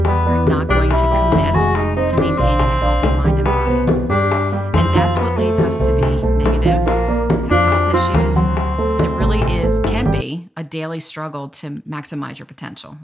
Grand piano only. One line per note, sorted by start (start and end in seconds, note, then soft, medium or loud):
0.05 0.23 G3 medium
0.05 0.22 G4 medium
0.05 0.23 G5 medium
0.26 0.61 B3 medium
0.26 0.61 B4 medium
0.26 0.61 D5 medium
0.69 1.04 G3 medium
0.69 1.04 G4 medium
0.69 1.04 G5 medium
1.11 1.46 G3 medium
1.11 1.46 G4 medium
1.11 1.47 G5 medium
1.54 1.89 G#3 medium
1.54 1.90 G#4 medium
1.54 1.90 G#5 medium
1.97 2.32 C4 medium
1.97 2.32 C5 medium
1.97 2.32 D#5 medium
2.39 2.74 D4 medium
2.39 2.75 D5 medium
2.39 2.75 F5 medium
2.82 3.17 D4 medium
2.82 3.17 D5 medium
2.82 3.17 F5 medium
3.25 3.42 G3 medium
3.25 3.42 G4 medium
3.25 3.42 G5 medium
3.45 3.63 G3 medium
3.45 3.63 G4 medium
3.45 3.64 G5 medium
3.67 4.02 B2 medium
3.67 4.02 B4 medium
3.67 4.02 C5 medium
4.10 4.45 G3 medium
4.10 4.45 G4 medium
4.10 4.45 G5 medium
4.52 4.87 G3 medium
4.52 4.87 G4 medium
4.52 4.88 G5 medium
4.95 5.30 F3 medium
4.95 5.30 F4 medium
4.95 5.30 F5 medium
5.38 5.73 A3 medium
5.38 5.73 A4 medium
5.38 5.73 C5 medium
5.80 6.15 A3 medium
5.80 6.15 A4 medium
5.80 6.16 C5 medium
6.23 6.58 A3 medium
6.23 6.58 A4 medium
6.23 6.58 C5 medium
6.65 6.82 F3 medium
6.65 6.83 F4 medium
6.65 6.83 F5 medium
6.87 7.04 F3 medium
6.87 7.04 F4 medium
6.87 7.04 F5 medium
7.08 7.43 A#3 medium
7.08 7.43 A#4 medium
7.08 7.43 D5 medium
7.51 7.86 F3 medium
7.51 7.86 F4 medium
7.51 7.86 F5 medium
7.93 8.28 F3 medium
7.93 8.28 F4 medium
7.93 8.28 F5 medium
8.36 8.71 F#3 medium
8.36 8.71 F#4 medium
8.36 8.71 F#5 medium
8.78 9.13 A3 medium
8.78 9.13 A4 medium
8.78 9.14 C5 medium
9.20 9.55 A3 medium
9.20 9.56 A4 medium
9.20 9.56 C5 medium
9.63 9.98 A3 medium
9.63 9.98 A4 medium
9.63 9.98 C5 medium
10.06 10.22 G3 medium
10.06 10.22 G4 medium
10.06 10.22 G5 medium